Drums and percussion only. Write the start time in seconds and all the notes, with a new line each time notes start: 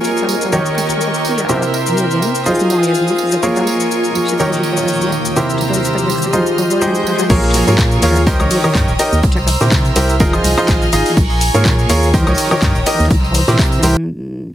0.04 tambourine, shaker
0.17 tambourine, shaker
0.29 tambourine
0.41 tambourine, shaker
0.52 tambourine, shaker
0.66 tambourine, shaker
0.78 tambourine
0.90 tambourine, shaker
1.01 tambourine, shaker
1.14 tambourine, shaker
1.25 tambourine
1.38 tambourine, shaker
1.49 tambourine, shaker
1.63 tambourine, shaker
1.74 tambourine
1.86 tambourine, shaker
1.97 tambourine, shaker
2.11 tambourine, shaker
2.22 tambourine
2.35 tambourine, shaker
2.46 tambourine, shaker
2.59 tambourine, shaker
2.70 tambourine
2.83 tambourine, shaker
2.95 tambourine, shaker
3.07 tambourine, shaker
3.18 tambourine
3.32 tambourine, shaker
3.43 tambourine, shaker
3.56 tambourine, shaker
3.67 tambourine
3.80 tambourine, shaker
3.91 tambourine, shaker
4.03 tambourine, shaker
4.15 tambourine
4.28 tambourine, shaker
4.40 tambourine, shaker
4.52 tambourine, shaker
4.63 tambourine
4.77 tambourine, shaker
4.88 tambourine, shaker
5.01 tambourine, shaker
5.12 tambourine
5.25 tambourine, shaker
5.36 tambourine, shaker
5.50 tambourine, shaker
5.61 tambourine
5.74 tambourine, shaker
5.85 tambourine, shaker
5.98 tambourine, shaker
6.10 tambourine
6.22 tambourine, shaker
6.33 tambourine, shaker
6.46 tambourine, shaker
6.58 tambourine
6.71 tambourine, shaker
6.82 tambourine, shaker
6.95 tambourine, shaker
7.07 tambourine
7.19 tambourine, shaker
7.30 kick, closed hi-hat, crash, tambourine, shaker
7.43 tambourine
7.54 closed hi-hat, open hi-hat, tambourine, shaker
7.67 closed hi-hat, tambourine, shaker
7.78 kick, snare, clap, closed hi-hat, tambourine, shaker
7.92 tambourine, shaker
8.02 closed hi-hat, open hi-hat, tambourine, shaker
8.16 tambourine, shaker
8.27 kick, closed hi-hat, tambourine, shaker
8.40 tambourine, high woodblock, shaker
8.51 open hi-hat, tambourine, shaker
8.64 tambourine, high woodblock, shaker
8.75 kick, snare, clap, closed hi-hat, tambourine, shaker
8.88 tambourine, shaker
8.99 snare, closed hi-hat, open hi-hat, tambourine, shaker
9.12 tambourine, shaker
9.23 kick, closed hi-hat, tambourine, shaker
9.36 tambourine
9.48 closed hi-hat, open hi-hat, tambourine, shaker
9.60 snare, tambourine, shaker
9.72 kick, snare, clap, closed hi-hat, tambourine, shaker
9.85 closed hi-hat, tambourine, shaker
9.96 snare, closed hi-hat, open hi-hat, tambourine, shaker
10.09 tambourine, shaker
10.20 kick, closed hi-hat, tambourine, shaker
10.33 tambourine, high woodblock, shaker
10.44 closed hi-hat, open hi-hat, tambourine, shaker
10.58 tambourine, high woodblock, shaker
10.68 kick, snare, clap, closed hi-hat, tambourine, shaker
10.82 tambourine, shaker
10.93 snare, closed hi-hat, open hi-hat, tambourine, shaker
11.06 snare, open hi-hat, tambourine, shaker
11.17 kick, closed hi-hat, tambourine, shaker
11.30 tambourine
11.41 closed hi-hat, open hi-hat, tambourine, shaker
11.54 closed hi-hat, tambourine, shaker
11.65 kick, snare, clap, closed hi-hat, tambourine, shaker
11.79 tambourine, shaker
11.90 closed hi-hat, open hi-hat, tambourine, shaker
12.03 tambourine, shaker
12.14 kick, closed hi-hat, tambourine, shaker
12.27 tambourine, high woodblock, shaker
12.38 open hi-hat, tambourine, shaker
12.51 tambourine, high woodblock, shaker
12.62 kick, snare, clap, closed hi-hat, tambourine, shaker
12.75 tambourine, shaker
12.86 snare, closed hi-hat, open hi-hat, tambourine, shaker
13.00 tambourine, shaker
13.11 kick, closed hi-hat, tambourine, shaker
13.24 tambourine
13.34 closed hi-hat, open hi-hat, tambourine, shaker
13.48 snare, tambourine, shaker
13.59 kick, snare, clap, closed hi-hat, tambourine, shaker
13.72 closed hi-hat, tambourine, shaker
13.83 snare, closed hi-hat, open hi-hat, tambourine, shaker